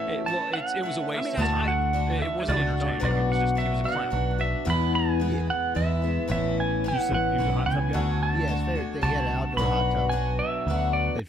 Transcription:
Already playing: twelve-string acoustic guitar A2 E3 A3 C#4 A4, electric slide guitar E5
0.26 twelve-string acoustic guitar E3 A3 C#4 A4, electric slide guitar A5
0.53 electric slide guitar F#5
0.58 electric slide guitar F#5
0.83 twelve-string acoustic guitar E3 A3 C#4 A4, electric slide guitar E5
1.14 electric slide guitar E5
1.37 picked electric bass D2, twelve-string acoustic guitar D3 A3 D4 F#4
1.41 electric slide guitar A5
1.68 electric slide guitar F#5
1.93 twelve-string acoustic guitar D3 A3 D4 F#4
2.22 electric slide guitar E5
2.48 picked electric bass C#2, twelve-string acoustic guitar A3 D4 F#4, electric slide guitar D5
3.00 picked electric bass B1, twelve-string acoustic guitar B2 F#3 B3 D4 F#4
3.05 electric slide guitar D5
3.32 electric slide guitar F#5
3.55 twelve-string acoustic guitar F#3 B3 D4 F#4, electric slide guitar E5
3.84 twelve-string acoustic guitar B3 D4 F#4, electric slide guitar F#5
4.10 picked electric bass B1, twelve-string acoustic guitar F#3 B3 D4 F#4
4.38 twelve-string acoustic guitar B3 D4 F#4, electric slide guitar E5
4.65 twelve-string acoustic guitar E2 B2 E3 G#3 B3 E4, picked electric bass E2
4.70 electric slide guitar B5
4.95 electric slide guitar G#5
5.20 twelve-string acoustic guitar E3 G#3 B3 E4
5.50 electric slide guitar F#5
5.75 picked electric bass E2, twelve-string acoustic guitar E3 G#3 B3 E4, electric slide guitar E5
6.02 twelve-string acoustic guitar E3 G#3 B3 E4
6.28 picked electric bass A1, twelve-string acoustic guitar A2 E3 B3 C#4 E4, electric slide guitar E5
6.60 electric slide guitar G#5
6.84 twelve-string acoustic guitar E3 B3 C#4 E4
6.88 electric slide guitar F#5
7.12 picked electric bass A1, electric slide guitar F#5
7.38 picked electric bass B1, twelve-string acoustic guitar E3 B3 C#4 E4
7.66 picked electric bass C#2, electric slide guitar G#5
7.93 picked electric bass D2, twelve-string acoustic guitar D3 A3 D4 F#4
8.23 electric slide guitar A5
8.48 twelve-string acoustic guitar D3 A3 D4 F#4
8.75 twelve-string acoustic guitar A3 D4 F#4
8.81 electric slide guitar G#5
9.01 picked electric bass C2, twelve-string acoustic guitar D3 A3 D4 F#4, electric slide guitar A5
9.57 picked electric bass B1, twelve-string acoustic guitar B2 F#3 B3 D4 F#4, electric slide guitar B5
10.09 twelve-string acoustic guitar F#3 B3 D4, electric slide guitar G#5
10.14 twelve-string acoustic guitar F#4
10.39 electric slide guitar E5
10.67 picked electric bass D2, twelve-string acoustic guitar F#3 B3 D4 F#4
10.93 electric slide guitar D5

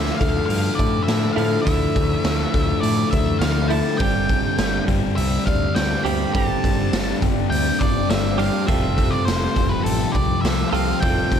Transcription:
Already playing: picked electric bass D2, distorted electric guitar D3 A3 D4, clean electric guitar D3 F3 A3 E4, twelve-string acoustic guitar F3 A3 E4, lead electric guitar E5
0.17 distorted electric guitar D4, twelve-string acoustic guitar A4, lead electric guitar F5
0.21 picked electric bass D2, distorted electric guitar D3 A3, kick, open hi-hat
0.46 picked electric bass G2, twelve-string acoustic guitar A3, lead electric guitar F5, open hi-hat
0.75 twelve-string acoustic guitar E4, lead electric guitar D5
0.79 picked electric bass A2, kick, open hi-hat
1.04 lead electric guitar E5
1.08 picked electric bass A2, twelve-string acoustic guitar A3, snare, open hi-hat
1.33 clean electric guitar E4, twelve-string acoustic guitar A4, lead electric guitar F5
1.37 picked electric bass A2, clean electric guitar D3 F3 A3, open hi-hat
1.62 clean electric guitar D3, distorted electric guitar D3, lead electric guitar E5
1.66 picked electric bass D2, clean electric guitar F3 A3 E4, twelve-string acoustic guitar F3, distorted electric guitar A3 D4, kick, open hi-hat
1.95 picked electric bass D2, twelve-string acoustic guitar A3, kick, open hi-hat
2.25 picked electric bass D2, twelve-string acoustic guitar E4, snare, open hi-hat
2.53 picked electric bass D2, distorted electric guitar D3 A3 D4, twelve-string acoustic guitar A4, kick, open hi-hat
2.81 picked electric bass A2, twelve-string acoustic guitar A3, lead electric guitar D5, open hi-hat
3.11 picked electric bass D2, twelve-string acoustic guitar E4, lead electric guitar E5, kick, open hi-hat
3.39 picked electric bass D2, twelve-string acoustic guitar A3, lead electric guitar F5, snare, open hi-hat
3.68 clean electric guitar A3 E4, twelve-string acoustic guitar A4, lead electric guitar A5, open hi-hat
3.72 clean electric guitar D3 F3
3.98 picked electric bass G1, distorted electric guitar G2 D3, clean electric guitar G2 D3 G3 C4 D4 G4, twelve-string acoustic guitar C4, lead electric guitar G5, kick, open hi-hat
4.03 distorted electric guitar G3
4.29 twelve-string acoustic guitar C4, kick, open hi-hat
4.58 picked electric bass G1, twelve-string acoustic guitar D4, snare, open hi-hat
4.87 picked electric bass G1, distorted electric guitar G2 D3 G3, twelve-string acoustic guitar G4, kick, open hi-hat
5.16 picked electric bass C2, twelve-string acoustic guitar C4, lead electric guitar E5, open hi-hat
5.46 picked electric bass D2, twelve-string acoustic guitar D4, lead electric guitar F5, kick, open hi-hat
5.75 picked electric bass D2, twelve-string acoustic guitar C4, lead electric guitar G5, snare, open hi-hat
6.03 picked electric bass D2, clean electric guitar G2 D3 G3 C4 D4 G4, twelve-string acoustic guitar G4, lead electric guitar B5, open hi-hat
6.34 picked electric bass G1, distorted electric guitar G2 D3 G3, clean electric guitar G2 D3 G3 C4 D4 G4, twelve-string acoustic guitar C4, lead electric guitar A5, kick, open hi-hat
6.63 picked electric bass G1, twelve-string acoustic guitar C4, kick, open hi-hat
6.92 picked electric bass G1, twelve-string acoustic guitar D4, snare, open hi-hat
7.21 picked electric bass G1, distorted electric guitar G2 D3 G3, twelve-string acoustic guitar G4, kick, open hi-hat
7.50 picked electric bass D2, twelve-string acoustic guitar C4, lead electric guitar G5, open hi-hat
7.79 picked electric bass G1, twelve-string acoustic guitar D4, lead electric guitar D5, kick, open hi-hat
8.09 picked electric bass G1, twelve-string acoustic guitar C4, lead electric guitar E5, snare, open hi-hat
8.38 clean electric guitar G2 D3 G3 C4 D4 G4, twelve-string acoustic guitar G4, lead electric guitar F5, open hi-hat
8.66 picked electric bass F1, distorted electric guitar F2 C3, clean electric guitar F3 G3 C4 F4 A4, twelve-string acoustic guitar F3, lead electric guitar E5, kick, open hi-hat
8.71 distorted electric guitar F3
8.97 twelve-string acoustic guitar A3, kick, open hi-hat
9.11 lead electric guitar D5
9.25 picked electric bass F1, twelve-string acoustic guitar C4, lead electric guitar C5, snare, open hi-hat
9.55 picked electric bass F1, distorted electric guitar F2 C3 F3, twelve-string acoustic guitar G4, kick, open hi-hat
9.69 lead electric guitar B4
9.84 picked electric bass A1, twelve-string acoustic guitar A3, lead electric guitar A4, open hi-hat
10.12 picked electric bass C2, twelve-string acoustic guitar C4, lead electric guitar D5, kick, open hi-hat
10.42 picked electric bass C2, twelve-string acoustic guitar A3, lead electric guitar E5, snare, open hi-hat
10.69 picked electric bass C2, clean electric guitar F4 A4, twelve-string acoustic guitar G4, lead electric guitar F5
10.74 clean electric guitar F3 G3 C4, open hi-hat
11.00 picked electric bass F1, distorted electric guitar F2 C3, clean electric guitar F3 G3 C4 F4, twelve-string acoustic guitar F3, lead electric guitar G5, kick, open hi-hat
11.04 distorted electric guitar F3, clean electric guitar A4
11.31 picked electric bass F1, twelve-string acoustic guitar A3, kick, open hi-hat

